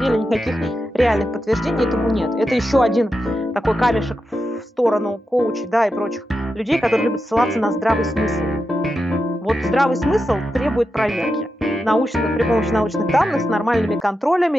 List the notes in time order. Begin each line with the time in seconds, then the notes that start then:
Already playing: A1
0.08 A3 D4 G4 A4
0.34 A2
0.46 E2
0.61 A3 D4 G4 B4
0.99 D2
1.14 A3 D4 G4 B4
1.52 A1 B5
1.67 A3 D4 G4 B4
1.78 B1 A3 C#4 E4 B4 F#5
2.19 A3 C#4 E4 A4
2.47 B2
2.58 C2
2.72 A3 C#4 E4 C#5
3.12 B1
3.25 A3 C#4 E4 B4
3.65 A1
3.79 A3 C#4 E4 B4
3.91 C#2
4.32 A#3 D4 F4 C5
4.85 A#3 D4 F4 C5
5.39 A#3 D4 F4 C5
5.91 A#3 D4 F4 C5
6.30 C2
6.72 C3
6.84 A2
6.97 A#3 D4 D#4 C5
7.36 G2 A#3 D4 D#4 C5
7.62 A#3 D4 D#4 C5
7.89 D#2 A#3 D4 D#4 C5
8.15 D2 F3 D4 E4 C5
8.69 F3 D4 E4 C5
8.84 D3
8.96 F2
9.10 F3 D4 E4 C5
9.49 D2
9.63 F3 D4 E4 C5
10.02 C2 A5
10.28 C#2 F5
10.55 C2
10.96 C3
11.08 A2
11.22 A#3 D4 D#4 C5
11.61 G2 A#3 D4 D#4 F4
11.88 A#3 D4 D#4 C5
12.14 D#2 A#3 D4 D#4 A#4
12.41 D2 E3 D4 E4 C5
12.47 F3
12.94 F3 D4 E4 C5
13.09 D3
13.21 A2
13.35 F3 D4 E4 C5
13.74 F2
13.88 F3 D4 E4 C5